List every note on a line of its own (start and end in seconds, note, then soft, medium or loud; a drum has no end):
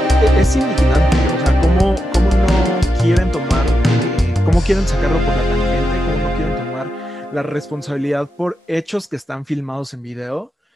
0.00 1.77 C3 medium
0.00 1.77 C4 medium
0.00 4.49 D4 medium
0.00 1.77 D#4 medium
0.00 1.77 G4 medium
0.10 0.24 C2 medium
0.10 closed hi-hat medium
0.27 0.42 C2 medium
0.27 closed hi-hat soft
0.43 0.58 C2 loud
0.43 kick loud
0.43 closed hi-hat medium
0.61 closed hi-hat soft
0.78 0.93 C2 medium
0.78 closed hi-hat medium
0.95 1.10 C2 medium
0.95 closed hi-hat soft
1.12 1.27 C2 loud
1.12 snare loud
1.12 closed hi-hat medium
1.29 closed hi-hat soft
1.46 1.61 C2 medium
1.46 closed hi-hat medium
1.63 1.78 C2 medium
1.63 closed hi-hat soft
1.80 1.95 A#1 loud
1.80 4.50 A#3 medium
1.80 4.50 F4 medium
1.80 kick loud
1.80 closed hi-hat medium
1.97 closed hi-hat soft
2.14 2.29 A#1 loud
2.14 closed hi-hat medium
2.31 2.46 A#1 medium
2.31 closed hi-hat soft
2.48 2.63 A#1 loud
2.48 snare loud
2.48 closed hi-hat medium
2.65 closed hi-hat soft
2.82 2.97 A#1 medium
2.82 kick medium
2.82 closed hi-hat medium
3.00 3.14 A#2 medium
3.00 closed hi-hat soft
3.16 3.32 A#1 loud
3.16 kick loud
3.16 closed hi-hat medium
3.34 closed hi-hat soft
3.51 3.65 A#1 medium
3.51 kick medium
3.51 snare medium
3.51 closed hi-hat medium
3.68 3.82 A#1 medium
3.68 closed hi-hat soft
3.85 3.99 A#2 loud
3.85 snare loud
3.85 closed hi-hat medium
4.02 closed hi-hat soft
4.18 4.33 F2 medium
4.18 kick loud
4.18 closed hi-hat medium
4.36 4.50 G2 medium
4.36 closed hi-hat soft
4.53 6.53 F1 medium
4.53 8.02 G#3 medium
4.53 8.01 C4 medium
4.53 8.01 F4 medium
4.53 kick loud
4.53 crash medium